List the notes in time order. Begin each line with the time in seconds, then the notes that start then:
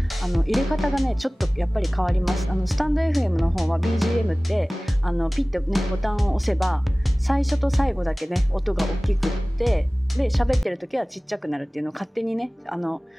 0.10 E1, open hi-hat
0.35 kick
0.54 snare, closed hi-hat
0.79 snare
0.97 A1, closed hi-hat
1.41 A1, kick, closed hi-hat
1.84 closed hi-hat
2.09 A1, kick
2.28 snare, closed hi-hat
2.71 G1, kick, closed hi-hat
2.96 E2
3.15 closed hi-hat
3.39 kick
3.58 E2, closed hi-hat
3.83 snare
4.01 snare, closed hi-hat
4.45 closed hi-hat
4.70 snare
4.88 F1, kick, closed hi-hat
5.32 closed hi-hat
5.57 F1
5.75 snare, closed hi-hat
6.19 C2, kick, closed hi-hat
6.43 C2, closed hi-hat
6.62 closed hi-hat
6.87 kick
7.06 C2, kick, closed hi-hat
7.49 closed hi-hat
7.74 kick, closed hi-hat
7.93 F1
8.17 closed hi-hat
8.36 F1, kick, closed hi-hat
8.79 snare, closed hi-hat
9.04 F1, kick
9.23 snare, closed hi-hat
9.66 C2, kick, closed hi-hat
9.91 C2
10.10 closed hi-hat
10.34 kick
10.53 C2, kick, closed hi-hat